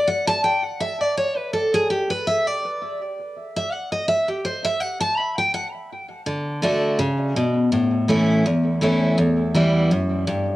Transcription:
0, 0, Header, 1, 2, 480
1, 0, Start_track
1, 0, Key_signature, 2, "major"
1, 0, Tempo, 364299
1, 584, Time_signature, 4, 2, 24, 8
1, 13910, End_track
2, 0, Start_track
2, 0, Title_t, "Steel-string acoustic guitar"
2, 0, Program_c, 0, 25
2, 99, Note_on_c, 0, 78, 96
2, 355, Note_off_c, 0, 78, 0
2, 360, Note_on_c, 0, 81, 126
2, 572, Note_off_c, 0, 81, 0
2, 578, Note_on_c, 0, 79, 91
2, 846, Note_off_c, 0, 79, 0
2, 846, Note_on_c, 0, 78, 113
2, 1055, Note_off_c, 0, 78, 0
2, 1059, Note_on_c, 0, 76, 96
2, 1326, Note_off_c, 0, 76, 0
2, 1326, Note_on_c, 0, 74, 93
2, 1535, Note_off_c, 0, 74, 0
2, 1546, Note_on_c, 0, 73, 85
2, 1802, Note_off_c, 0, 73, 0
2, 1802, Note_on_c, 0, 71, 85
2, 2013, Note_off_c, 0, 71, 0
2, 2018, Note_on_c, 0, 69, 88
2, 2278, Note_off_c, 0, 69, 0
2, 2291, Note_on_c, 0, 68, 100
2, 2497, Note_off_c, 0, 68, 0
2, 2504, Note_on_c, 0, 67, 81
2, 2761, Note_off_c, 0, 67, 0
2, 2768, Note_on_c, 0, 71, 99
2, 2976, Note_off_c, 0, 71, 0
2, 2992, Note_on_c, 0, 76, 98
2, 3254, Note_off_c, 0, 76, 0
2, 3254, Note_on_c, 0, 74, 92
2, 3945, Note_off_c, 0, 74, 0
2, 4696, Note_on_c, 0, 76, 99
2, 4904, Note_off_c, 0, 76, 0
2, 4904, Note_on_c, 0, 78, 108
2, 5160, Note_off_c, 0, 78, 0
2, 5165, Note_on_c, 0, 75, 86
2, 5371, Note_off_c, 0, 75, 0
2, 5376, Note_on_c, 0, 76, 108
2, 5635, Note_off_c, 0, 76, 0
2, 5641, Note_on_c, 0, 67, 50
2, 5851, Note_off_c, 0, 67, 0
2, 5859, Note_on_c, 0, 72, 83
2, 6117, Note_off_c, 0, 72, 0
2, 6120, Note_on_c, 0, 76, 110
2, 6327, Note_off_c, 0, 76, 0
2, 6327, Note_on_c, 0, 78, 84
2, 6588, Note_off_c, 0, 78, 0
2, 6593, Note_on_c, 0, 81, 108
2, 6814, Note_off_c, 0, 81, 0
2, 6814, Note_on_c, 0, 83, 107
2, 7074, Note_off_c, 0, 83, 0
2, 7086, Note_on_c, 0, 79, 93
2, 7291, Note_off_c, 0, 79, 0
2, 7296, Note_on_c, 0, 78, 88
2, 7457, Note_off_c, 0, 78, 0
2, 8251, Note_on_c, 0, 50, 88
2, 8708, Note_off_c, 0, 50, 0
2, 8724, Note_on_c, 0, 50, 87
2, 8737, Note_on_c, 0, 57, 95
2, 8745, Note_on_c, 0, 62, 92
2, 8751, Note_on_c, 0, 66, 88
2, 9191, Note_off_c, 0, 50, 0
2, 9197, Note_off_c, 0, 57, 0
2, 9201, Note_off_c, 0, 62, 0
2, 9204, Note_off_c, 0, 66, 0
2, 9207, Note_on_c, 0, 49, 87
2, 9672, Note_off_c, 0, 49, 0
2, 9700, Note_on_c, 0, 47, 84
2, 10159, Note_off_c, 0, 47, 0
2, 10170, Note_on_c, 0, 45, 87
2, 10648, Note_on_c, 0, 52, 83
2, 10658, Note_on_c, 0, 57, 92
2, 10664, Note_on_c, 0, 61, 90
2, 10672, Note_on_c, 0, 64, 97
2, 11094, Note_off_c, 0, 45, 0
2, 11114, Note_off_c, 0, 52, 0
2, 11119, Note_off_c, 0, 57, 0
2, 11122, Note_off_c, 0, 61, 0
2, 11126, Note_off_c, 0, 64, 0
2, 11143, Note_on_c, 0, 40, 90
2, 11612, Note_on_c, 0, 52, 81
2, 11621, Note_on_c, 0, 57, 82
2, 11628, Note_on_c, 0, 61, 93
2, 11637, Note_on_c, 0, 64, 100
2, 12061, Note_off_c, 0, 40, 0
2, 12077, Note_off_c, 0, 52, 0
2, 12081, Note_off_c, 0, 57, 0
2, 12085, Note_off_c, 0, 61, 0
2, 12089, Note_off_c, 0, 64, 0
2, 12094, Note_on_c, 0, 40, 89
2, 12577, Note_on_c, 0, 52, 89
2, 12585, Note_on_c, 0, 55, 93
2, 12591, Note_on_c, 0, 59, 96
2, 12597, Note_on_c, 0, 64, 97
2, 13016, Note_off_c, 0, 40, 0
2, 13039, Note_off_c, 0, 52, 0
2, 13043, Note_off_c, 0, 55, 0
2, 13046, Note_off_c, 0, 59, 0
2, 13049, Note_off_c, 0, 64, 0
2, 13059, Note_on_c, 0, 42, 92
2, 13520, Note_off_c, 0, 42, 0
2, 13535, Note_on_c, 0, 43, 91
2, 13910, Note_off_c, 0, 43, 0
2, 13910, End_track
0, 0, End_of_file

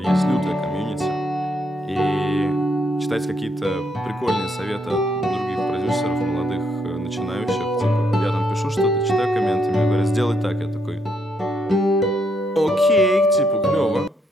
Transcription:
0, 0, Header, 1, 2, 480
1, 0, Start_track
1, 0, Tempo, 652884
1, 27, Time_signature, 6, 3, 24, 8
1, 3388, Tempo, 641026
1, 6748, Tempo, 651466
1, 10418, End_track
2, 0, Start_track
2, 0, Title_t, "Steel-string acoustic guitar"
2, 0, Program_c, 0, 25
2, 30, Note_on_c, 0, 69, 78
2, 41, Note_on_c, 0, 50, 66
2, 45, Note_on_c, 0, 54, 45
2, 49, Note_on_c, 0, 57, 46
2, 54, Note_on_c, 0, 62, 46
2, 277, Note_off_c, 0, 62, 0
2, 280, Note_on_c, 0, 62, 41
2, 734, Note_off_c, 0, 69, 0
2, 737, Note_on_c, 0, 66, 66
2, 1429, Note_off_c, 0, 50, 0
2, 1431, Note_off_c, 0, 66, 0
2, 1440, Note_on_c, 0, 66, 60
2, 1458, Note_on_c, 0, 50, 66
2, 2618, Note_off_c, 0, 54, 0
2, 2659, Note_off_c, 0, 66, 0
2, 2680, Note_on_c, 0, 71, 81
2, 2854, Note_off_c, 0, 62, 0
2, 2882, Note_off_c, 0, 50, 0
2, 2902, Note_on_c, 0, 47, 65
2, 2919, Note_off_c, 0, 57, 0
2, 3141, Note_off_c, 0, 71, 0
2, 3144, Note_on_c, 0, 69, 86
2, 3604, Note_off_c, 0, 69, 0
2, 3607, Note_on_c, 0, 67, 84
2, 3850, Note_off_c, 0, 67, 0
2, 3853, Note_on_c, 0, 66, 87
2, 4110, Note_on_c, 0, 59, 36
2, 4114, Note_on_c, 0, 62, 39
2, 4316, Note_off_c, 0, 59, 0
2, 4324, Note_off_c, 0, 47, 0
2, 4333, Note_on_c, 0, 47, 68
2, 4342, Note_off_c, 0, 62, 0
2, 4345, Note_on_c, 0, 62, 71
2, 4583, Note_on_c, 0, 59, 41
2, 4812, Note_off_c, 0, 66, 0
2, 5305, Note_on_c, 0, 66, 46
2, 5536, Note_off_c, 0, 66, 0
2, 5539, Note_on_c, 0, 71, 106
2, 5752, Note_off_c, 0, 59, 0
2, 5775, Note_off_c, 0, 62, 0
2, 5776, Note_off_c, 0, 47, 0
2, 5778, Note_on_c, 0, 45, 69
2, 5784, Note_on_c, 0, 62, 50
2, 6023, Note_off_c, 0, 71, 0
2, 6026, Note_on_c, 0, 69, 96
2, 6505, Note_on_c, 0, 67, 81
2, 6743, Note_off_c, 0, 69, 0
2, 6746, Note_off_c, 0, 67, 0
2, 6746, Note_on_c, 0, 66, 89
2, 6983, Note_off_c, 0, 62, 0
2, 6986, Note_on_c, 0, 62, 38
2, 7193, Note_off_c, 0, 45, 0
2, 7218, Note_on_c, 0, 45, 60
2, 7219, Note_off_c, 0, 62, 0
2, 7222, Note_on_c, 0, 62, 69
2, 7701, Note_off_c, 0, 66, 0
2, 8191, Note_on_c, 0, 69, 46
2, 8424, Note_off_c, 0, 62, 0
2, 8429, Note_off_c, 0, 69, 0
2, 8440, Note_on_c, 0, 62, 38
2, 8443, Note_on_c, 0, 66, 35
2, 8448, Note_on_c, 0, 69, 33
2, 8636, Note_off_c, 0, 45, 0
2, 8648, Note_off_c, 0, 66, 0
2, 8650, Note_off_c, 0, 69, 0
2, 8663, Note_on_c, 0, 55, 60
2, 8672, Note_on_c, 0, 67, 79
2, 8899, Note_off_c, 0, 67, 0
2, 8902, Note_on_c, 0, 71, 94
2, 9387, Note_on_c, 0, 74, 90
2, 9596, Note_off_c, 0, 74, 0
2, 9605, Note_on_c, 0, 74, 83
2, 9868, Note_off_c, 0, 71, 0
2, 9879, Note_on_c, 0, 67, 38
2, 10091, Note_off_c, 0, 74, 0
2, 10094, Note_on_c, 0, 73, 92
2, 10112, Note_on_c, 0, 43, 72
2, 10116, Note_off_c, 0, 55, 0
2, 10116, Note_off_c, 0, 62, 0
2, 10116, Note_off_c, 0, 67, 0
2, 10324, Note_off_c, 0, 73, 0
2, 10326, Note_on_c, 0, 71, 85
2, 10418, Note_off_c, 0, 43, 0
2, 10418, Note_off_c, 0, 71, 0
2, 10418, End_track
0, 0, End_of_file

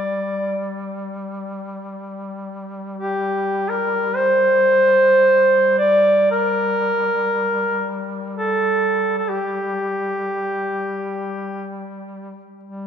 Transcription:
0, 0, Header, 1, 3, 480
1, 0, Start_track
1, 0, Key_signature, -2, "minor"
1, 0, Tempo, 500000
1, 12354, End_track
2, 0, Start_track
2, 0, Title_t, "Duduk"
2, 0, Program_c, 0, 69
2, 0, Note_on_c, 0, 74, 70
2, 625, Note_off_c, 0, 74, 0
2, 2862, Note_on_c, 0, 67, 65
2, 3538, Note_on_c, 0, 70, 71
2, 3553, Note_off_c, 0, 67, 0
2, 3986, Note_on_c, 0, 72, 86
2, 4001, Note_off_c, 0, 70, 0
2, 5529, Note_off_c, 0, 72, 0
2, 5549, Note_on_c, 0, 74, 81
2, 6017, Note_off_c, 0, 74, 0
2, 6058, Note_on_c, 0, 70, 86
2, 7658, Note_off_c, 0, 70, 0
2, 8028, Note_on_c, 0, 69, 72
2, 8784, Note_off_c, 0, 69, 0
2, 8810, Note_on_c, 0, 69, 46
2, 8916, Note_on_c, 0, 67, 59
2, 8930, Note_off_c, 0, 69, 0
2, 11204, Note_off_c, 0, 67, 0
2, 12354, End_track
3, 0, Start_track
3, 0, Title_t, "Duduk"
3, 0, Program_c, 1, 69
3, 0, Note_on_c, 1, 55, 39
3, 11964, Note_off_c, 1, 55, 0
3, 12127, Note_on_c, 1, 55, 37
3, 12354, Note_off_c, 1, 55, 0
3, 12354, End_track
0, 0, End_of_file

